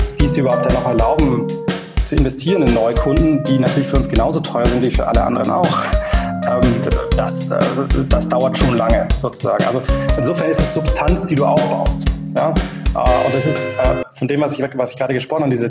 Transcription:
0.00 0.24 G#4 medium
0.19 0.95 D3 medium
0.19 0.95 F3 soft
0.19 0.95 B3 medium
0.19 0.54 B4 loud
0.19 kick loud
0.19 closed hi-hat medium
0.49 1.04 D5 loud
0.49 closed hi-hat medium
0.69 kick medium
0.69 snare loud
0.69 closed hi-hat loud
0.98 1.74 A#4 medium
0.98 kick medium
0.98 snare soft
0.98 closed hi-hat medium
1.18 1.54 D#3 medium
1.18 1.54 G3 soft
1.18 1.54 C4 medium
1.18 kick loud
1.18 closed hi-hat medium
1.49 closed hi-hat medium
1.68 snare loud
1.68 closed hi-hat medium
1.97 kick medium
1.97 snare soft
1.97 closed hi-hat medium
2.17 kick loud
2.17 closed hi-hat medium
2.46 2.98 A#4 loud
2.46 closed hi-hat medium
2.67 kick medium
2.67 snare loud
2.67 closed hi-hat medium
2.96 3.47 D#5 loud
2.96 kick medium
2.96 closed hi-hat medium
3.17 kick loud
3.17 closed hi-hat medium
3.44 5.10 D#3 medium
3.44 5.10 G3 soft
3.44 5.10 C#4 medium
3.44 3.66 C5 loud
3.44 closed hi-hat medium
3.66 4.13 C#5 medium
3.66 snare loud
3.66 closed hi-hat medium
3.95 kick medium
3.95 closed hi-hat medium
4.16 kick loud
4.16 closed hi-hat medium
4.44 closed hi-hat medium
4.65 kick medium
4.65 snare loud
4.65 closed hi-hat medium
4.94 kick medium
4.94 closed hi-hat medium
5.14 5.89 G#2 medium
5.14 5.89 G3 soft
5.14 5.89 C4 medium
5.14 kick loud
5.14 closed hi-hat medium
5.44 closed hi-hat medium
5.64 snare loud
5.64 closed hi-hat medium
5.93 6.14 D#5 loud
5.93 kick medium
5.93 closed hi-hat medium
6.13 6.88 G#2 medium
6.13 6.88 F#3 soft
6.13 6.89 C4 medium
6.13 6.43 F5 loud
6.13 kick loud
6.13 closed hi-hat medium
6.42 6.63 D#5 loud
6.42 closed hi-hat medium
6.62 6.93 C5 medium
6.62 kick medium
6.62 snare loud
6.62 closed hi-hat medium
6.91 7.13 A#4 medium
6.91 kick medium
6.91 snare soft
6.91 closed hi-hat medium
7.11 8.07 C#3 medium
7.11 8.07 F3 medium
7.11 8.07 C4 medium
7.11 7.40 C5 medium
7.11 kick loud
7.11 closed hi-hat medium
7.40 closed hi-hat medium
7.61 snare loud
7.61 closed hi-hat medium
7.90 kick medium
7.90 snare soft
7.90 closed hi-hat medium
8.10 9.06 F3 medium
8.10 9.06 A3 medium
8.10 9.06 D#4 medium
8.10 kick loud
8.10 closed hi-hat medium
8.40 closed hi-hat medium
8.61 kick medium
8.61 snare loud
8.61 closed hi-hat medium
8.89 kick medium
8.89 closed hi-hat medium
9.10 kick loud
9.10 closed hi-hat medium
9.40 closed hi-hat medium
9.60 snare loud
9.60 closed hi-hat medium
9.88 10.19 C#3 medium
9.88 10.19 G#3 medium
9.88 10.19 C#4 medium
9.88 10.08 C#5 loud
9.88 kick medium
9.88 snare soft
9.88 closed hi-hat medium
10.09 10.39 D#5 loud
10.09 kick loud
10.09 closed hi-hat medium
10.38 10.59 C#5 loud
10.38 closed hi-hat medium
10.57 10.88 D#5 medium
10.57 kick medium
10.57 snare loud
10.57 closed hi-hat loud
10.87 11.09 C5 loud
10.87 kick medium
10.87 closed hi-hat medium
11.08 11.22 G4 medium
11.08 kick loud
11.08 closed hi-hat medium
11.37 13.02 D#3 medium
11.37 13.02 G3 medium
11.37 13.02 C#4 medium
11.37 closed hi-hat medium
11.57 snare loud
11.57 closed hi-hat medium
11.86 kick medium
11.86 closed hi-hat medium
12.06 kick loud
12.06 closed hi-hat medium
12.36 closed hi-hat medium
12.56 kick medium
12.56 snare loud
12.56 closed hi-hat loud
12.85 kick medium
12.85 closed hi-hat medium
13.06 14.03 G#2 medium
13.06 13.32 C4 medium
13.06 13.33 F4 medium
13.06 13.33 G#4 medium
13.06 14.03 C5 medium
13.06 13.33 D#5 medium
13.06 kick loud
13.06 crash medium
13.36 closed hi-hat medium
13.46 13.67 C4 medium
13.46 13.67 F4 medium
13.46 13.68 G#4 medium
13.46 13.68 D#5 medium
13.55 cross-stick loud
13.55 closed hi-hat medium
13.85 14.03 C4 medium
13.85 14.03 F4 medium
13.85 14.03 G#4 medium
13.85 14.03 D#5 medium
13.85 kick medium
13.85 closed hi-hat medium

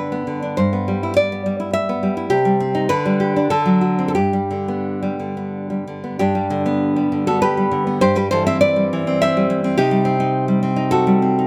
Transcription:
0.00 0.55 G2 medium
0.00 0.26 D3 soft
0.00 0.11 B3 soft
0.00 0.41 D4 soft
0.00 0.55 B4 medium
0.12 0.58 B3 soft
0.27 0.58 D3 soft
0.42 0.59 D4 soft
0.57 2.27 G2 medium
0.57 1.14 C5 medium
0.73 1.31 B3 soft
0.88 1.45 G3 medium
1.03 1.16 E4 medium
1.17 1.59 D5 loud
1.32 1.88 B3 soft
1.46 2.02 G3 medium
1.60 1.73 E4 medium
1.73 2.17 E5 loud
1.89 2.29 B3 medium
2.03 2.32 G3 soft
2.17 2.31 E4 medium
2.30 2.88 C3 medium
2.30 2.87 G4 loud
2.45 2.90 G3 medium
2.60 2.89 C4 medium
2.75 2.90 D#4 medium
2.89 3.48 D3 medium
2.89 3.47 B4 loud
3.05 3.36 G3 medium
3.20 3.50 G4 medium
3.36 3.51 D4 medium
3.50 4.14 D3 medium
3.50 4.05 A4 loud
3.66 4.15 F#3 medium
3.81 4.15 F#4 medium
3.99 4.16 C4 soft
4.08 4.14 A4 medium
4.15 6.16 G2 medium
4.15 5.82 G4 medium
4.33 5.01 G3 soft
4.51 5.18 D3 medium
4.68 5.36 B3 soft
5.03 5.69 G3 soft
5.20 5.86 D3 soft
5.37 6.02 B3 soft
5.70 6.19 G3 soft
5.87 6.20 D3 soft
6.04 6.19 B3 soft
6.19 7.98 G2 medium
6.19 7.24 D4 medium
6.19 7.23 G4 medium
6.35 6.95 G3 medium
6.50 7.11 D3 medium
6.66 7.26 B3 medium
6.96 7.56 G3 medium
7.12 7.70 D3 medium
7.27 7.86 B3 medium
7.27 7.41 F#4 medium
7.27 7.41 A4 medium
7.42 7.98 G4 medium
7.42 7.99 B4 medium
7.57 8.02 G3 medium
7.71 8.01 D3 medium
7.87 8.02 B3 medium
8.01 9.74 G2 medium
8.01 8.16 G4 medium
8.01 8.16 C5 loud
8.15 8.75 G3 medium
8.15 8.31 G4 medium
8.15 8.30 B4 medium
8.31 8.92 E3 medium
8.31 8.46 A4 medium
8.31 8.46 C5 loud
8.46 9.06 C4 medium
8.46 8.61 C5 medium
8.46 8.60 E5 loud
8.61 9.17 B4 medium
8.61 9.18 D5 loud
8.76 9.36 G3 medium
8.93 9.49 E3 medium
9.07 9.63 C4 medium
9.22 9.75 C5 medium
9.22 9.76 E5 loud
9.37 9.78 G3 medium
9.50 9.78 E3 medium
9.64 9.78 C4 medium
9.78 11.46 C3 medium
9.78 10.19 D#4 medium
9.78 10.88 G4 loud
9.91 10.47 G3 medium
10.05 10.61 C4 medium
10.20 10.75 D#4 medium
10.48 11.06 G3 medium
10.63 11.21 C4 medium
10.76 11.37 D#4 medium
10.91 11.46 F#4 medium
10.91 11.46 A4 loud
11.07 11.46 G3 medium
11.22 11.46 C4 soft
11.39 11.46 D#4 medium

